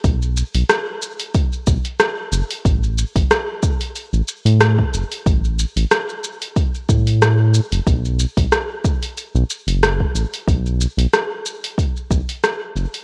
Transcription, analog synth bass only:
0.04 B1
0.55 B1
1.67 B1
2.32 F#1
2.65 A1
3.15 A1
4.13 A1
4.45 A2
4.93 F#1
5.26 A1
5.76 A1
6.89 A2
7.72 F#1
7.86 B1
8.37 B1
9.35 B1
9.67 F#1
10.14 A1
10.47 B1
10.97 B1
12.10 B1
12.76 F#1

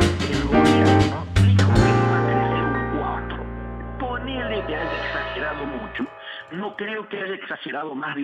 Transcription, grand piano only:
0.52 A#3 D4 D#4 G4
0.86 A3 C4 D#4 G4
1.70 A#2 G#3
1.76 C4 D4
1.82 G4
2.17 A#4
2.24 D5
2.33 G5
2.42 A#5
2.52 D6
2.62 G6
2.74 A#6

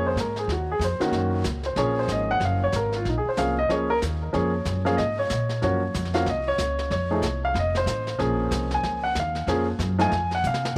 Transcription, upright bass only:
Already playing: F2
0.16 G#2
0.47 D#2
0.79 F2
1.00 muted upright bass stroke
1.11 F#2
1.44 C#2
1.76 A#1
2.08 G#1
2.40 F#1
2.73 G#1
3.05 A#1
3.25 muted upright bass stroke
3.37 C2
3.70 C#2
4.02 D#2
4.34 F2
4.66 F#2
4.98 G#2
5.30 A#2
5.63 F#2
5.95 F2
6.26 C2
6.58 C#2
6.91 F2
7.22 C2
7.54 F1
7.86 A1
8.19 A#1
8.51 C2
8.83 C#2
9.15 D#2
9.47 F2
9.79 F#2
10.11 F2
10.44 C3

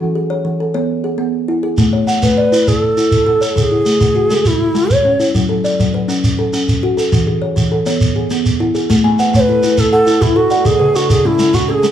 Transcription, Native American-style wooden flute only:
2.22 B4
2.68 A4
3.57 G#4 A4
4.47 E4
4.92 C#5
9.36 C#5
9.40 B4
9.79 A4
9.93 A4
10.22 E4
10.36 F#4
10.66 G#4
10.96 F#4
11.11 G#4
11.26 E4
11.54 F#4
11.70 G#4 A4

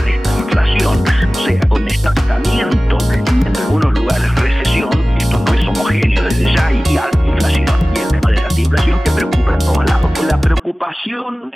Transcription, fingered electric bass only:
0.25 G#1
0.52 G#1
0.94 F#2
1.22 G#1
1.49 F#2
1.62 G#1
1.90 G#1
2.45 G#1
2.72 A#1
3.14 G#2
3.42 A#1
3.69 G#2
3.82 A#1
4.10 A#1
4.65 A#1
4.93 A#1
5.34 G#2
5.62 A#1
5.89 G#2
6.03 A#1
6.30 A#1
6.85 D#2
7.13 D#2
7.55 C#2
7.82 D#2
8.10 C#2
8.23 D#2
8.51 D#2
9.06 D#2
9.33 D#2
9.75 C#2
10.02 D#2
10.30 C#2
10.43 D#2

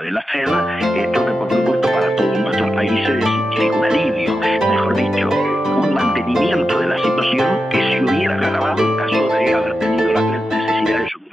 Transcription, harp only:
0.49 D5
0.83 C5
1.52 C5
1.87 A4
1.93 C5
2.01 A4
2.22 G4
3.25 D5
3.60 C5
4.28 C5
4.43 A4
4.61 G4
4.95 A4
5.13 B4
5.31 D5
5.99 D5
6.35 C5
6.97 D5
7.04 C5
7.38 A4
7.74 G4
8.79 D5
9.14 C5
9.82 A4
9.98 A4

